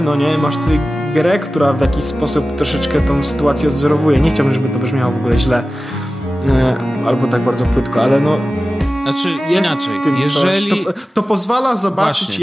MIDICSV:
0, 0, Header, 1, 6, 480
1, 0, Start_track
1, 0, Tempo, 580833
1, 1518, Time_signature, 4, 2, 24, 8
1, 9008, End_track
2, 0, Start_track
2, 0, Title_t, "Grand piano"
2, 0, Program_c, 0, 0
2, 0, Control_c, 0, 64, 127
2, 0, Note_on_c, 0, 58, 55
2, 0, Note_on_c, 0, 61, 52
2, 0, Note_on_c, 0, 65, 49
2, 0, Note_on_c, 0, 73, 65
2, 1476, Note_off_c, 0, 58, 0
2, 1480, Note_off_c, 0, 61, 0
2, 1488, Note_off_c, 0, 65, 0
2, 1491, Note_off_c, 0, 73, 0
2, 1500, Note_on_c, 0, 56, 72
2, 1512, Note_on_c, 0, 61, 63
2, 1521, Note_on_c, 0, 65, 63
2, 1528, Control_c, 0, 64, 0
2, 1531, Note_on_c, 0, 72, 78
2, 1654, Control_c, 0, 64, 127
2, 3158, Note_off_c, 0, 56, 0
2, 3164, Note_off_c, 0, 61, 0
2, 3168, Note_off_c, 0, 65, 0
2, 3173, Note_off_c, 0, 72, 0
2, 3179, Note_on_c, 0, 56, 64
2, 3191, Note_on_c, 0, 63, 53
2, 3203, Note_on_c, 0, 66, 54
2, 3210, Control_c, 0, 64, 0
2, 3214, Note_on_c, 0, 73, 69
2, 3377, Control_c, 0, 64, 127
2, 5077, Note_off_c, 0, 56, 0
2, 5084, Note_off_c, 0, 63, 0
2, 5089, Note_off_c, 0, 66, 0
2, 5095, Note_off_c, 0, 73, 0
2, 5340, Note_on_c, 0, 56, 68
2, 5352, Note_on_c, 0, 61, 60
2, 5363, Note_on_c, 0, 66, 65
2, 5371, Control_c, 0, 64, 0
2, 5375, Note_on_c, 0, 70, 75
2, 5523, Control_c, 0, 64, 127
2, 6526, Note_off_c, 0, 56, 0
2, 6532, Note_off_c, 0, 61, 0
2, 6538, Note_off_c, 0, 66, 0
2, 6544, Note_off_c, 0, 70, 0
2, 6560, Note_on_c, 0, 56, 39
2, 6563, Note_on_c, 0, 61, 41
2, 6569, Note_on_c, 0, 66, 36
2, 6575, Note_on_c, 0, 70, 40
2, 7280, Note_off_c, 0, 56, 0
2, 7281, Note_off_c, 0, 61, 0
2, 7284, Note_off_c, 0, 66, 0
2, 7287, Note_off_c, 0, 70, 0
2, 7292, Control_c, 0, 64, 0
2, 9008, End_track
3, 0, Start_track
3, 0, Title_t, "Steel-string acoustic guitar"
3, 0, Program_c, 1, 25
3, 0, Note_on_c, 1, 58, 39
3, 0, Note_on_c, 1, 61, 45
3, 0, Note_on_c, 1, 65, 55
3, 305, Note_off_c, 1, 58, 0
3, 308, Note_on_c, 1, 53, 52
3, 312, Note_off_c, 1, 61, 0
3, 315, Note_off_c, 1, 65, 0
3, 315, Note_on_c, 1, 58, 51
3, 322, Note_on_c, 1, 61, 57
3, 328, Note_on_c, 1, 65, 60
3, 540, Note_off_c, 1, 53, 0
3, 545, Note_off_c, 1, 58, 0
3, 547, Note_on_c, 1, 46, 69
3, 549, Note_off_c, 1, 61, 0
3, 550, Note_on_c, 1, 53, 68
3, 552, Note_off_c, 1, 65, 0
3, 555, Note_on_c, 1, 58, 71
3, 559, Note_on_c, 1, 61, 68
3, 562, Note_on_c, 1, 65, 78
3, 1017, Note_off_c, 1, 46, 0
3, 1025, Note_off_c, 1, 58, 0
3, 1027, Note_on_c, 1, 46, 63
3, 1033, Note_off_c, 1, 53, 0
3, 1035, Note_on_c, 1, 58, 68
3, 1036, Note_on_c, 1, 53, 58
3, 1039, Note_off_c, 1, 61, 0
3, 1040, Note_off_c, 1, 65, 0
3, 1042, Note_on_c, 1, 61, 69
3, 1043, Note_on_c, 1, 65, 68
3, 1254, Note_off_c, 1, 53, 0
3, 1264, Note_off_c, 1, 58, 0
3, 1264, Note_on_c, 1, 53, 56
3, 1269, Note_off_c, 1, 61, 0
3, 1271, Note_off_c, 1, 65, 0
3, 1272, Note_off_c, 1, 46, 0
3, 1274, Note_on_c, 1, 58, 55
3, 1279, Note_on_c, 1, 61, 67
3, 1281, Note_on_c, 1, 65, 56
3, 1495, Note_off_c, 1, 53, 0
3, 1505, Note_on_c, 1, 53, 68
3, 1507, Note_off_c, 1, 58, 0
3, 1511, Note_on_c, 1, 56, 63
3, 1512, Note_off_c, 1, 65, 0
3, 1515, Note_off_c, 1, 61, 0
3, 1518, Note_on_c, 1, 60, 65
3, 1521, Note_on_c, 1, 65, 71
3, 1872, Note_off_c, 1, 65, 0
3, 1882, Note_on_c, 1, 65, 49
3, 1883, Note_off_c, 1, 60, 0
3, 1884, Note_off_c, 1, 53, 0
3, 1887, Note_off_c, 1, 56, 0
3, 1893, Note_on_c, 1, 60, 43
3, 1902, Note_on_c, 1, 56, 37
3, 2220, Note_off_c, 1, 56, 0
3, 2222, Note_on_c, 1, 53, 48
3, 2228, Note_off_c, 1, 60, 0
3, 2230, Note_on_c, 1, 56, 51
3, 2234, Note_off_c, 1, 65, 0
3, 2238, Note_on_c, 1, 60, 56
3, 2245, Note_on_c, 1, 65, 60
3, 2466, Note_off_c, 1, 53, 0
3, 2471, Note_off_c, 1, 56, 0
3, 2473, Note_on_c, 1, 49, 63
3, 2474, Note_off_c, 1, 60, 0
3, 2475, Note_off_c, 1, 65, 0
3, 2476, Note_on_c, 1, 53, 82
3, 2481, Note_on_c, 1, 56, 69
3, 2484, Note_on_c, 1, 60, 73
3, 2484, Note_on_c, 1, 65, 79
3, 2942, Note_off_c, 1, 49, 0
3, 2944, Note_off_c, 1, 53, 0
3, 2951, Note_off_c, 1, 60, 0
3, 2952, Note_on_c, 1, 49, 65
3, 2954, Note_on_c, 1, 53, 65
3, 2955, Note_off_c, 1, 56, 0
3, 2955, Note_off_c, 1, 65, 0
3, 2958, Note_on_c, 1, 56, 73
3, 2961, Note_on_c, 1, 60, 64
3, 2965, Note_on_c, 1, 65, 83
3, 3185, Note_off_c, 1, 53, 0
3, 3189, Note_on_c, 1, 54, 50
3, 3192, Note_off_c, 1, 56, 0
3, 3196, Note_off_c, 1, 49, 0
3, 3196, Note_on_c, 1, 61, 57
3, 3200, Note_off_c, 1, 60, 0
3, 3202, Note_off_c, 1, 65, 0
3, 3204, Note_on_c, 1, 63, 56
3, 3209, Note_on_c, 1, 68, 60
3, 3410, Note_off_c, 1, 54, 0
3, 3420, Note_on_c, 1, 54, 60
3, 3422, Note_off_c, 1, 61, 0
3, 3425, Note_off_c, 1, 63, 0
3, 3431, Note_off_c, 1, 68, 0
3, 3432, Note_on_c, 1, 61, 58
3, 3435, Note_on_c, 1, 63, 63
3, 3441, Note_on_c, 1, 68, 62
3, 3787, Note_off_c, 1, 68, 0
3, 3796, Note_off_c, 1, 63, 0
3, 3797, Note_on_c, 1, 68, 45
3, 3802, Note_off_c, 1, 54, 0
3, 3803, Note_off_c, 1, 61, 0
3, 3806, Note_on_c, 1, 63, 45
3, 3813, Note_on_c, 1, 61, 41
3, 3818, Note_on_c, 1, 54, 37
3, 4136, Note_off_c, 1, 54, 0
3, 4145, Note_off_c, 1, 61, 0
3, 4145, Note_on_c, 1, 54, 59
3, 4150, Note_off_c, 1, 63, 0
3, 4153, Note_off_c, 1, 68, 0
3, 4155, Note_on_c, 1, 61, 62
3, 4160, Note_on_c, 1, 63, 64
3, 4164, Note_on_c, 1, 68, 60
3, 4387, Note_off_c, 1, 54, 0
3, 4390, Note_off_c, 1, 61, 0
3, 4390, Note_on_c, 1, 44, 75
3, 4393, Note_off_c, 1, 63, 0
3, 4394, Note_off_c, 1, 68, 0
3, 4395, Note_on_c, 1, 49, 70
3, 4397, Note_on_c, 1, 54, 85
3, 4400, Note_on_c, 1, 61, 83
3, 4403, Note_on_c, 1, 63, 88
3, 4404, Note_on_c, 1, 68, 77
3, 4863, Note_off_c, 1, 44, 0
3, 4870, Note_off_c, 1, 49, 0
3, 4873, Note_on_c, 1, 44, 69
3, 4876, Note_off_c, 1, 63, 0
3, 4878, Note_off_c, 1, 54, 0
3, 4879, Note_off_c, 1, 61, 0
3, 4880, Note_on_c, 1, 49, 80
3, 4882, Note_on_c, 1, 54, 77
3, 4882, Note_on_c, 1, 61, 74
3, 4886, Note_on_c, 1, 63, 86
3, 4887, Note_off_c, 1, 68, 0
3, 4890, Note_on_c, 1, 68, 81
3, 5105, Note_off_c, 1, 54, 0
3, 5113, Note_off_c, 1, 61, 0
3, 5115, Note_on_c, 1, 54, 62
3, 5117, Note_off_c, 1, 44, 0
3, 5119, Note_off_c, 1, 63, 0
3, 5121, Note_off_c, 1, 49, 0
3, 5123, Note_on_c, 1, 61, 67
3, 5125, Note_off_c, 1, 68, 0
3, 5129, Note_on_c, 1, 63, 67
3, 5137, Note_on_c, 1, 68, 73
3, 5348, Note_off_c, 1, 54, 0
3, 5358, Note_on_c, 1, 54, 61
3, 5360, Note_off_c, 1, 61, 0
3, 5363, Note_on_c, 1, 56, 66
3, 5365, Note_off_c, 1, 63, 0
3, 5369, Note_off_c, 1, 68, 0
3, 5371, Note_on_c, 1, 61, 68
3, 5374, Note_on_c, 1, 66, 75
3, 5721, Note_off_c, 1, 66, 0
3, 5731, Note_off_c, 1, 54, 0
3, 5731, Note_on_c, 1, 66, 44
3, 5732, Note_off_c, 1, 61, 0
3, 5734, Note_off_c, 1, 56, 0
3, 5742, Note_on_c, 1, 61, 41
3, 5753, Note_on_c, 1, 56, 41
3, 6080, Note_off_c, 1, 66, 0
3, 6082, Note_off_c, 1, 56, 0
3, 6082, Note_on_c, 1, 54, 52
3, 6086, Note_off_c, 1, 61, 0
3, 6092, Note_on_c, 1, 56, 57
3, 6098, Note_on_c, 1, 61, 52
3, 6101, Note_on_c, 1, 66, 56
3, 6314, Note_off_c, 1, 54, 0
3, 6319, Note_off_c, 1, 56, 0
3, 6322, Note_on_c, 1, 46, 69
3, 6324, Note_on_c, 1, 54, 72
3, 6325, Note_off_c, 1, 61, 0
3, 6327, Note_off_c, 1, 66, 0
3, 6329, Note_on_c, 1, 56, 69
3, 6335, Note_on_c, 1, 61, 82
3, 6337, Note_on_c, 1, 66, 67
3, 6787, Note_off_c, 1, 46, 0
3, 6793, Note_off_c, 1, 54, 0
3, 6797, Note_on_c, 1, 46, 64
3, 6798, Note_off_c, 1, 56, 0
3, 6803, Note_on_c, 1, 54, 71
3, 6805, Note_off_c, 1, 66, 0
3, 6806, Note_off_c, 1, 61, 0
3, 6808, Note_on_c, 1, 56, 63
3, 6809, Note_on_c, 1, 61, 64
3, 6815, Note_on_c, 1, 66, 68
3, 7032, Note_off_c, 1, 54, 0
3, 7039, Note_off_c, 1, 46, 0
3, 7041, Note_off_c, 1, 56, 0
3, 7042, Note_on_c, 1, 54, 51
3, 7045, Note_off_c, 1, 61, 0
3, 7047, Note_off_c, 1, 66, 0
3, 7051, Note_on_c, 1, 56, 61
3, 7057, Note_on_c, 1, 61, 57
3, 7063, Note_on_c, 1, 66, 60
3, 7281, Note_off_c, 1, 54, 0
3, 7285, Note_off_c, 1, 56, 0
3, 7288, Note_off_c, 1, 61, 0
3, 7292, Note_off_c, 1, 66, 0
3, 9008, End_track
4, 0, Start_track
4, 0, Title_t, "Cello"
4, 0, Program_c, 2, 42
4, 86, Note_on_c, 2, 61, 90
4, 564, Note_on_c, 2, 65, 88
4, 576, Note_off_c, 2, 61, 0
4, 1281, Note_off_c, 2, 65, 0
4, 1754, Note_on_c, 2, 58, 83
4, 1887, Note_on_c, 2, 56, 76
4, 1900, Note_off_c, 2, 58, 0
4, 2227, Note_on_c, 2, 60, 91
4, 2239, Note_off_c, 2, 56, 0
4, 2461, Note_on_c, 2, 61, 98
4, 2474, Note_off_c, 2, 60, 0
4, 2712, Note_on_c, 2, 58, 86
4, 2724, Note_off_c, 2, 61, 0
4, 3196, Note_off_c, 2, 58, 0
4, 3438, Note_on_c, 2, 56, 114
4, 3886, Note_off_c, 2, 56, 0
4, 5610, Note_on_c, 2, 58, 86
4, 5740, Note_on_c, 2, 56, 73
4, 5753, Note_off_c, 2, 58, 0
4, 5840, Note_on_c, 2, 58, 84
4, 5852, Note_off_c, 2, 56, 0
4, 6313, Note_off_c, 2, 58, 0
4, 6318, Note_on_c, 2, 58, 90
4, 6426, Note_off_c, 2, 58, 0
4, 6556, Note_on_c, 2, 56, 91
4, 7270, Note_on_c, 2, 61, 103
4, 7282, Note_off_c, 2, 56, 0
4, 7754, Note_on_c, 2, 63, 93
4, 7766, Note_off_c, 2, 61, 0
4, 7997, Note_on_c, 2, 61, 98
4, 8009, Note_off_c, 2, 63, 0
4, 8956, Note_off_c, 2, 61, 0
4, 9008, End_track
5, 0, Start_track
5, 0, Title_t, "Bass clarinet"
5, 0, Program_c, 3, 71
5, 0, Note_on_c, 3, 46, 83
5, 1024, Note_off_c, 3, 46, 0
5, 1278, Note_on_c, 3, 44, 80
5, 1499, Note_off_c, 3, 44, 0
5, 1520, Note_on_c, 3, 37, 81
5, 1862, Note_off_c, 3, 37, 0
5, 1886, Note_on_c, 3, 37, 93
5, 3197, Note_on_c, 3, 44, 90
5, 3209, Note_off_c, 3, 37, 0
5, 3778, Note_off_c, 3, 44, 0
5, 3813, Note_on_c, 3, 44, 81
5, 4867, Note_off_c, 3, 44, 0
5, 5128, Note_on_c, 3, 41, 81
5, 5345, Note_off_c, 3, 41, 0
5, 5362, Note_on_c, 3, 46, 79
5, 5704, Note_off_c, 3, 46, 0
5, 5739, Note_on_c, 3, 46, 87
5, 7011, Note_off_c, 3, 46, 0
5, 7042, Note_on_c, 3, 41, 84
5, 7262, Note_off_c, 3, 41, 0
5, 9008, End_track
6, 0, Start_track
6, 0, Title_t, "Drums"
6, 553, Note_on_c, 9, 36, 100
6, 636, Note_off_c, 9, 36, 0
6, 1516, Note_on_c, 9, 36, 98
6, 1599, Note_off_c, 9, 36, 0
6, 2473, Note_on_c, 9, 36, 96
6, 2555, Note_off_c, 9, 36, 0
6, 3435, Note_on_c, 9, 36, 98
6, 3518, Note_off_c, 9, 36, 0
6, 4396, Note_on_c, 9, 36, 102
6, 4479, Note_off_c, 9, 36, 0
6, 5361, Note_on_c, 9, 36, 92
6, 5443, Note_off_c, 9, 36, 0
6, 6320, Note_on_c, 9, 36, 110
6, 6403, Note_off_c, 9, 36, 0
6, 7278, Note_on_c, 9, 38, 77
6, 7281, Note_on_c, 9, 36, 100
6, 7361, Note_off_c, 9, 38, 0
6, 7363, Note_off_c, 9, 36, 0
6, 9008, End_track
0, 0, End_of_file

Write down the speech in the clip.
no nie, masz tutaj grę, która w jakiś sposób troszeczkę tą sytuację odzorowuje. Nie chciałbym, żeby to brzmiało w ogóle źle E, albo tak bardzo płytko, ale no znaczy, jest inaczej. w tym Jeżeli... To, to, pozwala zobaczyć, Właśnie.